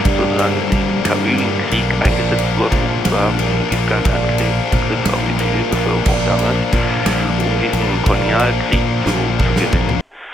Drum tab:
CC |------------|x-----------|------------|x-----------|
RD |x-x-x-x-x-x-|--x-x-x-x-x-|x-x-x-x-x-x-|--x-x-x-x-x-|
SD |------o-----|------o-----|------o-----|------o-----|
FT |------------|------------|------------|------------|
BD |o---o-------|o---o-------|o---o-------|o---o-------|

CC |------------|
RD |x-x-x-------|
SD |------o--o--|
FT |-----------o|
BD |o---o---o-o-|